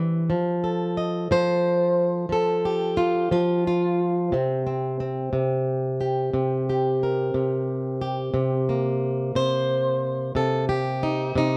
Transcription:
Already playing: E3 C4 E4
0.30 F3
0.64 A4
0.97 D#5
1.31 F3 C5
2.29 F3 A4
2.65 G4
2.97 F4
3.31 F3 F4
3.67 F4
4.32 C3 C4
4.67 C4
5.00 C4
5.33 C3
6.01 G4
6.34 C3
6.70 G4
7.03 A#4
7.34 C3
8.02 G4
8.34 C3
8.69 A#3
9.35 C3 C5
10.35 C3 A4
10.69 G4
11.03 D#4
11.35 C3 D#4

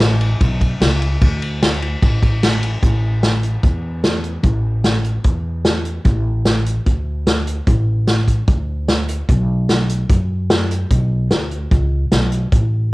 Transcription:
Already playing: A1
0.00 snare, ride
0.21 ride
0.41 B1, kick, ride
0.61 kick, ride
0.81 C#2, snare, ride
1.02 ride
1.22 D2, kick, ride
1.42 ride
1.63 snare, ride
1.82 ride
2.02 A1, kick, ride
2.23 kick, ride
2.43 snare, ride
2.63 ride
2.83 A1, kick, closed hi-hat
3.23 snare, closed hi-hat
3.43 closed hi-hat
3.63 E2, kick, closed hi-hat
4.04 snare, closed hi-hat
4.24 closed hi-hat
4.43 A1, kick, closed hi-hat
4.84 snare, closed hi-hat
5.04 closed hi-hat
5.24 E2, kick, closed hi-hat
5.65 snare, closed hi-hat
5.85 closed hi-hat
6.05 A1, kick, closed hi-hat
6.45 snare, closed hi-hat
6.66 closed hi-hat
6.86 D2, kick, closed hi-hat
7.27 snare, closed hi-hat
7.47 closed hi-hat
7.67 A1, kick, closed hi-hat
8.08 snare, closed hi-hat
8.28 kick, closed hi-hat
8.48 D2, kick, closed hi-hat
8.88 snare, closed hi-hat
9.09 closed hi-hat
9.29 B1, kick, closed hi-hat
9.69 snare, closed hi-hat
9.90 closed hi-hat
10.10 F#2, kick, closed hi-hat
10.50 snare, closed hi-hat
10.71 closed hi-hat
10.90 B1, kick, closed hi-hat
11.31 D2, snare, closed hi-hat
11.51 closed hi-hat
11.71 C#2, kick, closed hi-hat
12.12 B1, snare, closed hi-hat
12.32 closed hi-hat
12.52 A1, kick, closed hi-hat

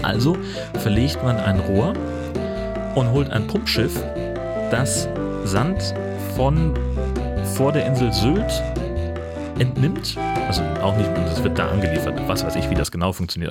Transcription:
Already playing: A1 B3 D5
0.14 G3 G4, high conga, short guiro
0.34 high bongo, high conga, long guiro
0.54 E3 A3 E4 C5, high bongo, high conga
0.74 G3 B3 G4 D5, high bongo, high conga, short guiro
0.94 E2 E3 E4, high bongo, high conga, short guiro
1.14 C4 E5, high bongo, high conga, long guiro
1.34 G3 G4, high bongo, high conga
1.54 E2 B3 D5, high bongo, low bongo, high conga, short guiro
1.75 G3 G4, short guiro
1.95 D3 A#3 D4 C5, high bongo, high conga, long guiro
2.15 high bongo, high conga
2.35 G3 A#3 G4 E5, high bongo, high conga, short guiro
2.55 A1, high bongo, high conga, short guiro
2.75 G3 G4, high bongo, high conga, long guiro
2.95 C#4 C#5, high bongo, high conga
3.15 D2, high bongo, low bongo, high conga, short guiro
3.35 A3 A4, high conga, short guiro
3.56 high bongo, high conga, long guiro
3.75 F3 A3 F4 C5, high bongo, high conga
3.95 A3 A4 D5, high bongo, high conga, short guiro
4.15 A1 F3 F4, high bongo, high conga, short guiro
4.36 C4 E5, high bongo, high conga, long guiro
4.56 A3 A4, high bongo, high conga
4.75 G1 A3 D5, high bongo, low bongo, high conga, short guiro
4.96 F3 F4, high conga, short guiro
5.15 D3 G3 D4 B4, high bongo, high conga, long guiro
5.36 high bongo, high conga
5.56 F3 B3 F4 D5, high bongo, high conga, short guiro
5.76 G2, high bongo, high conga, short guiro
5.96 G3 G4, high bongo, high conga, long guiro
6.16 D4 D5, high bongo, high conga
6.36 C2, high bongo, low bongo, high conga, short guiro
6.56 B3 B4, high conga, short guiro
6.76 high bongo, high conga, long guiro
6.96 G3 A3 G4 C5, high bongo, high conga
7.16 B3 B4 D5, high bongo, high conga, short guiro
7.36 G2 G3 G4, high bongo, high conga, short guiro
7.55 C4 E5, high bongo, high conga, long guiro
7.76 B3 B4, high bongo, high conga
7.96 B1 E4 G5, high bongo, low bongo, high conga, short guiro
8.16 F3 F4, short guiro
8.36 D3 B3 D4 E5, high bongo, high conga, long guiro
8.56 high bongo, high conga
8.76 F3 B3 F4 D5, high bongo, high conga, short guiro
8.96 E2, high bongo, high conga, short guiro
9.16 B3 B4, high bongo, high conga, long guiro
9.36 D4 D5, high bongo, high conga
9.56 A1, high bongo, low bongo, high conga, short guiro
9.76 G3 G4, high conga, short guiro
9.96 high bongo, high conga, long guiro
10.16 E3 E4 G4 G5, high bongo, high conga
10.36 C3 C4 C5, high bongo, high conga, short guiro
10.55 E2 E3 D4 E4 G4 F5, high conga, low conga, short guiro
10.75 C4 E5, high bongo, high conga, long guiro
10.95 E3 E4 G4, high bongo, high conga
11.15 E2, high bongo, low bongo, high conga, short guiro
11.35 B2 A3 B3 B4 C5, high bongo, high conga, short guiro
11.55 B2 G3 B3 B4 C#5, high bongo, high conga, long guiro
11.76 B3 D5, high bongo, high conga
11.96 D3 D4 E4, high bongo, high conga, short guiro
12.15 A1 C#3 C#4 D4 E4 F#5, short guiro
12.35 C#4 E5, high bongo, high conga, long guiro
12.55 C#2 C#3 C#4 E4, high bongo, high conga
12.75 D2, high bongo, low bongo, high conga, short guiro

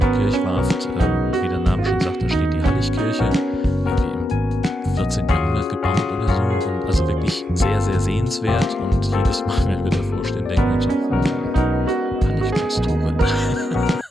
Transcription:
0.01 G#1 B3 C#4 F#4 A#4, kick, closed hi-hat
0.33 C#4, closed hi-hat
0.56 B1 B3 C#4 F#4 A#4
0.67 finger snap, snare, closed hi-hat
0.89 muted fingered electric bass stroke
0.99 B1 B3 C#4 D#4 F#4 G#4, kick, closed hi-hat
1.33 F#4, closed hi-hat
1.56 muted fingered electric bass stroke
1.66 G#1, kick, closed hi-hat
1.78 F4
1.86 F#4
2.00 finger snap, snare, closed hi-hat
2.21 A#1
2.31 D#2 D#4, closed hi-hat
2.64 G#1 B3 C#4 F#4 C#5, kick, closed hi-hat
2.97 D#4, closed hi-hat
3.19 A#1 B3 C#4 F#4 A#4
3.30 C#4, closed hi-hat
3.34 finger snap, snare
3.53 muted fingered electric bass stroke
3.64 F#1, kick, open hi-hat
3.85 A#3 C#4 F#4 A#4
3.91 B3
3.97 kick, closed hi-hat
4.20 muted fingered electric bass stroke
4.30 G#1 G#5, closed hi-hat
4.51 closed hi-hat
4.63 F#5, finger snap, snare, closed hi-hat
4.86 F#1
4.97 A#1 D#5, closed hi-hat
5.28 D#2 C#4 F4 F#4 G#4, kick, closed hi-hat
5.62 closed hi-hat
5.83 F#2 C#4 F4 F#4 G#4
5.94 finger snap, snare, closed hi-hat
6.18 muted fingered electric bass stroke
6.28 F#2 C#4 F4 F#4 A#4, kick, closed hi-hat
6.50 G#4
6.61 A#4, closed hi-hat
6.84 muted fingered electric bass stroke
6.93 D#2 C5, kick, closed hi-hat
7.17 C#5
7.27 finger snap, snare, closed hi-hat
7.49 F2
7.60 G1 A#3 C4 F4 A4, kick, closed hi-hat
7.93 G1, closed hi-hat
8.26 closed hi-hat
8.47 F1 A3 C4 F4 G4
8.53 A#3
8.59 finger snap, snare, closed hi-hat
8.81 muted fingered electric bass stroke
8.92 G1, kick, closed hi-hat
9.12 A#3 C4 F4 A4, closed hi-hat
9.25 kick, closed hi-hat
9.47 muted fingered electric bass stroke
9.58 F1, kick, closed hi-hat
9.91 G1 G4, finger snap, snare, closed hi-hat
10.12 A4
10.25 A1 C5, closed hi-hat
10.46 D5
10.56 G#1 G#3 B3 C#4 D#4 F#4 A#4, kick, closed hi-hat
10.89 C#4, closed hi-hat
11.11 B1 B3 C#4 F#4 A#4
11.22 finger snap, snare, closed hi-hat
11.45 muted fingered electric bass stroke
11.54 B1 B3 C#4 D#4 F#4 A#4, kick, closed hi-hat
11.87 F#4, closed hi-hat
12.11 muted fingered electric bass stroke
12.21 G#1, kick, closed hi-hat
12.41 F#4, closed hi-hat
12.52 G#4, finger snap, snare, closed hi-hat
12.77 A#1
12.88 D#2, closed hi-hat
13.19 G#1 B3 C#4 F#4 A#4, kick, closed hi-hat
13.54 closed hi-hat
13.74 A#1 B3 C#4 F#4 A#4
13.83 A#4, closed hi-hat
13.89 finger snap, snare

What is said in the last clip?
Kirchwarft, ähm, wie der Name schon sagt, da steht die Halligkirche, irgendwie im 14. Jahrhundert gebaut oder so und also wirklich sehr, sehr sehenswert und jedes Mal, wenn wir davor stehen, denken wir uns so, hm, Halligpastorin.